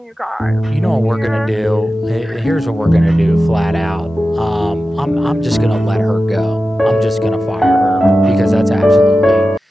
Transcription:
0.40 2.82 A2 soft
0.83 1.48 A3 soft
1.23 1.88 E4 soft
1.63 2.28 A4 soft
2.03 2.69 E4 soft
2.44 2.86 C#4 soft
2.85 5.47 E2 soft
3.27 3.96 G#3 soft
3.72 4.41 E4 soft
4.17 4.88 G#4 soft
4.60 5.34 E4 soft
5.06 5.52 D4 soft
5.51 7.99 A2 soft
5.95 6.63 A3 soft
6.37 7.04 E4 soft
6.80 7.46 A4 soft
6.80 7.62 C#5 soft
7.22 7.87 E4 soft
7.62 8.03 C#4 soft
7.62 8.03 F#5 medium
8.01 9.57 G2 soft
8.01 8.83 E5 soft
8.44 9.08 A3 soft
8.83 9.49 A4 soft
8.83 9.24 D5 medium
9.23 9.57 E4 soft
9.23 9.57 C#5 medium

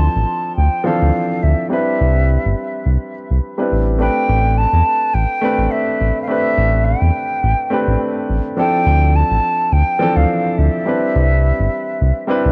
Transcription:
0.00 0.82 F3 medium
0.00 0.83 C4 medium
0.00 0.83 D4 medium
0.00 0.83 E4 medium
0.00 0.84 A4 medium
0.00 0.56 A5 loud
0.16 0.25 A1 medium
0.57 0.69 D2 medium
0.57 0.87 G5 medium
0.84 1.69 E3 medium
0.84 1.68 F3 medium
0.84 1.68 C4 medium
0.84 1.68 D4 medium
0.84 1.69 A4 medium
0.84 1.44 F5 medium
1.02 1.11 D2 medium
1.43 1.55 D2 medium
1.43 1.71 E5 medium
1.69 3.10 G3 medium
1.69 3.11 C4 medium
1.69 3.11 D4 medium
1.69 3.12 E4 medium
1.69 3.12 B4 medium
1.69 2.82 E5 medium
2.01 2.38 C2 medium
2.45 2.54 G1 medium
2.86 2.97 C2 medium
3.31 3.40 C2 medium
3.58 3.97 G3 medium
3.58 3.97 C4 medium
3.58 3.97 D4 medium
3.58 3.97 E4 medium
3.58 3.98 B4 medium
3.72 4.09 A1 medium
3.99 5.39 A3 medium
3.99 5.40 C4 medium
3.99 5.40 D4 medium
3.99 5.41 G4 medium
3.99 5.41 B4 medium
3.99 4.59 G5 loud
4.28 4.66 A1 loud
4.58 5.16 A5 loud
4.73 4.82 E2 medium
5.14 5.26 A1 medium
5.14 5.73 G5 loud
5.41 6.25 A3 medium
5.41 6.26 C4 medium
5.41 6.26 D4 medium
5.41 6.26 G4 medium
5.41 6.27 B4 loud
5.58 5.68 A1 medium
5.71 6.22 E5 medium
6.01 6.12 A1 medium
6.22 6.30 F5 medium
6.28 7.68 A3 medium
6.28 7.69 C4 medium
6.28 7.69 D4 medium
6.28 7.69 G4 medium
6.28 7.70 B4 medium
6.28 6.87 E5 loud
6.58 6.95 A1 medium
6.85 8.00 G5 medium
7.02 7.11 E2 medium
7.43 7.55 A1 medium
7.70 8.54 A3 medium
7.70 8.54 C4 medium
7.70 8.55 D4 medium
7.70 8.55 G4 medium
7.70 8.55 B4 medium
7.87 7.97 A1 medium
8.30 8.41 A1 medium
8.56 9.97 F3 medium
8.56 9.97 C4 medium
8.56 9.98 D4 medium
8.56 9.98 E4 medium
8.56 9.98 A4 medium
8.56 9.17 G5 loud
8.86 9.23 D2 loud
9.16 9.74 A5 loud
9.31 9.40 A1 medium
9.72 9.83 D2 medium
9.72 10.18 G5 loud
9.99 10.84 E3 medium
9.99 10.82 F3 medium
9.99 10.83 C4 medium
9.99 10.83 D4 medium
9.99 10.84 A4 loud
10.16 10.25 D2 medium
10.16 10.59 F5 medium
10.58 10.69 D2 medium
10.58 12.52 E5 medium
10.85 12.26 G3 medium
10.85 12.26 C4 medium
10.85 12.26 D4 medium
10.85 12.27 E4 medium
10.85 12.27 B4 medium
11.15 11.52 C2 medium
11.59 11.68 G1 medium
12.01 12.12 C2 medium
12.27 12.52 G3 medium
12.27 12.52 C4 medium
12.27 12.52 D4 medium
12.27 12.52 E4 medium
12.27 12.52 B4 loud
12.45 12.52 C2 medium

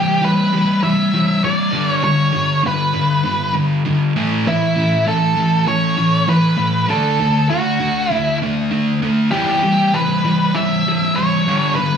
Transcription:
0.00 0.19 E3 medium
0.00 0.19 G3 medium
0.00 0.24 G4 medium
0.22 0.49 E3 medium
0.22 0.49 G3 medium
0.22 0.80 B4 medium
0.53 0.80 E3 medium
0.53 0.80 G3 medium
0.83 1.10 E3 medium
0.83 1.10 G3 medium
0.83 1.44 E5 medium
1.14 1.40 E3 medium
1.14 1.41 G3 medium
1.44 1.71 E3 medium
1.44 1.71 G3 medium
1.44 1.88 D5 medium
1.72 2.01 G2 medium
1.72 2.02 D3 medium
1.72 2.02 G3 medium
1.88 2.04 C#5 medium
2.04 2.31 G2 medium
2.04 2.31 D3 medium
2.04 2.61 C#5 medium
2.33 2.61 G2 medium
2.33 2.61 D3 medium
2.63 2.91 G2 medium
2.63 2.91 D3 medium
2.63 3.53 B4 medium
2.93 3.21 G2 medium
2.93 3.21 D3 medium
3.24 3.52 G2 medium
3.24 3.52 D3 medium
3.54 3.82 G2 medium
3.54 3.82 D3 medium
3.86 4.13 G2 medium
3.86 4.13 D3 medium
4.16 4.44 A2 medium
4.16 4.45 E3 medium
4.16 4.45 A3 medium
4.46 4.73 A2 medium
4.46 4.74 E3 medium
4.46 5.04 E4 medium
4.76 5.04 A2 medium
4.76 5.04 E3 medium
5.06 5.34 A2 medium
5.06 5.34 E3 medium
5.06 5.64 A4 medium
5.36 5.64 A2 medium
5.36 5.64 E3 medium
5.67 5.95 A2 medium
5.67 5.95 E3 medium
5.67 6.30 C#5 loud
5.97 6.25 A2 medium
5.97 6.25 E3 medium
6.28 6.56 A2 medium
6.28 6.56 E3 medium
6.28 6.86 B4 medium
6.57 6.85 A2 medium
6.57 6.86 E3 medium
6.88 7.17 D3 medium
6.88 7.18 A3 medium
6.88 7.18 D4 medium
6.88 7.47 A4 medium
7.20 7.47 D3 medium
7.20 7.47 A3 medium
7.50 7.78 D3 medium
7.50 7.78 A3 medium
7.50 8.12 F#4 medium
7.80 8.08 D3 medium
7.80 8.08 A3 medium
8.11 8.39 D3 medium
8.11 8.39 A3 medium
8.11 8.37 E4 medium
8.42 8.69 D3 medium
8.42 8.69 A3 medium
8.71 8.99 D3 medium
8.71 8.99 A3 medium
9.02 9.30 D3 medium
9.02 9.30 A3 medium
9.31 9.61 E3 medium
9.31 9.61 G3 medium
9.31 9.62 B3 medium
9.31 9.95 G4 medium
9.64 9.91 E3 medium
9.64 9.91 G3 medium
9.94 10.21 E3 medium
9.94 10.21 G3 medium
9.94 10.56 B4 medium
10.25 10.52 E3 medium
10.25 10.52 G3 medium
10.55 10.82 E3 medium
10.55 10.82 G3 medium
10.55 11.17 E5 medium
10.87 11.14 E3 medium
10.87 11.14 G3 medium
11.16 11.44 E3 medium
11.16 11.44 G3 medium
11.16 11.75 C#5 medium
11.47 11.75 G2 medium
11.47 11.76 D3 medium
11.47 11.76 G3 medium
11.75 11.97 G2 medium
11.75 11.97 D3 medium
11.75 11.97 B4 medium

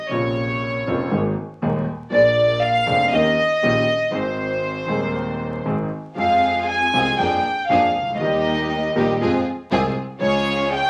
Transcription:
0.09 0.83 A#1 medium
0.09 0.83 A#2 medium
0.09 0.83 C3 soft
0.09 0.82 C#3 medium
0.09 0.83 A#3 medium
0.09 0.84 F4 medium
0.09 1.11 C#5 medium
0.87 1.08 F1 medium
0.87 1.08 F2 medium
0.87 1.08 C#3 medium
0.87 1.08 A#3 medium
0.87 1.08 C4 medium
0.87 1.08 F4 medium
1.11 1.33 G#1 medium
1.11 1.33 G#2 medium
1.11 1.33 D#3 medium
1.11 1.33 G#3 medium
1.11 1.33 A#3 medium
1.11 1.33 G#4 medium
1.62 1.84 D#1 medium
1.62 1.83 D#2 medium
1.62 1.83 D#3 medium
1.62 1.84 G#3 medium
1.62 1.83 A#3 medium
1.62 1.84 G#4 medium
2.10 2.84 A#1 medium
2.10 2.84 A#1 loud
2.10 2.84 A#2 medium
2.10 2.83 F3 medium
2.10 2.83 A#3 medium
2.10 2.84 D4 medium
2.10 2.84 G#4 medium
2.10 2.59 D5 loud
2.62 3.13 F5 loud
2.86 3.08 F1 medium
2.86 3.09 F1 medium
2.86 3.08 F2 medium
2.86 3.08 F3 medium
2.86 3.08 A#3 medium
2.86 3.08 D4 medium
2.86 3.08 G#4 medium
3.12 3.34 D#2 medium
3.12 3.34 D#2 loud
3.12 3.34 D#3 medium
3.12 3.34 A#3 medium
3.12 3.34 C#4 medium
3.12 3.34 G4 medium
3.12 4.14 D#5 loud
3.63 3.84 A#1 medium
3.63 3.85 A#2 medium
3.63 3.84 D#3 medium
3.63 3.84 A#3 medium
3.63 3.84 C#4 medium
3.63 3.84 G4 medium
4.11 4.85 G#1 medium
4.11 4.85 G#2 medium
4.11 4.84 D#3 medium
4.11 4.85 G#3 soft
4.11 4.86 C4 medium
4.11 5.66 C5 medium
4.15 4.86 G#4 medium
4.86 5.62 D#1 medium
4.86 5.62 D#2 medium
4.86 5.61 D#3 medium
4.86 5.61 G#3 medium
4.86 5.62 C4 medium
4.90 5.63 G#4 medium
5.65 5.87 G#1 medium
5.65 5.88 G#1 medium
5.65 5.88 G#2 medium
5.65 5.87 D#3 medium
5.65 5.87 G#3 medium
5.65 5.87 C4 medium
5.65 5.88 G#4 medium
6.17 6.90 F2 medium
6.17 6.90 F3 medium
6.17 6.90 G#3 medium
6.17 6.90 C4 medium
6.17 6.90 F4 medium
6.17 6.90 G#4 medium
6.17 6.91 G#4 medium
6.17 6.65 F5 medium
6.69 7.19 G#5 medium
6.93 7.15 C2 medium
6.93 7.15 C3 medium
6.93 7.15 F3 medium
6.93 7.15 G#3 medium
6.93 7.15 C4 medium
6.93 7.15 F4 medium
6.93 7.15 G#4 medium
7.19 7.40 F2 medium
7.19 7.41 F3 medium
7.19 7.40 A#3 medium
7.19 7.40 A#3 soft
7.19 7.40 D4 medium
7.19 7.41 D4 medium
7.19 7.40 G#4 medium
7.19 7.41 G#4 medium
7.19 7.70 G5 medium
7.68 7.91 F2 medium
7.68 7.91 F3 medium
7.68 7.91 A#3 medium
7.68 7.91 D4 medium
7.68 7.91 G#4 medium
7.68 8.16 F5 medium
7.95 8.20 C#2 medium
8.02 8.08 C2 soft
8.08 8.14 C#2 medium
8.15 8.21 D2 medium
8.19 8.92 D#2 medium
8.19 8.92 D#3 medium
8.19 8.92 G3 medium
8.19 8.92 A#3 medium
8.19 8.93 A#3 medium
8.19 8.92 D#4 medium
8.19 8.92 G4 medium
8.19 9.20 D#5 medium
8.24 8.93 G4 medium
8.95 9.16 A#1 medium
8.95 9.17 A#1 medium
8.95 9.17 A#2 medium
8.95 9.16 D#3 medium
8.95 9.17 G3 medium
8.95 9.16 A#3 medium
8.95 9.17 A#3 medium
8.95 9.17 D#4 medium
8.95 9.17 G4 medium
9.20 9.42 F2 medium
9.20 9.42 F3 medium
9.20 9.42 G#3 medium
9.20 9.42 C4 medium
9.20 9.42 F4 medium
9.20 9.42 G#4 medium
9.71 9.92 C2 loud
9.71 9.93 C2 medium
9.71 9.93 C3 medium
9.71 9.92 F3 medium
9.71 9.93 G#3 medium
9.71 9.92 C4 medium
9.71 9.93 C4 medium
9.71 9.92 F4 medium
9.71 9.92 G#4 loud
9.71 9.93 G#4 medium
10.19 10.89 C#2 medium
10.19 10.89 C#3 medium
10.19 10.89 F3 medium
10.19 10.89 G#3 medium
10.19 10.89 C#4 medium
10.19 10.89 F4 medium
10.19 10.89 G#4 medium
10.19 10.68 C#5 loud
10.73 10.89 G5 loud

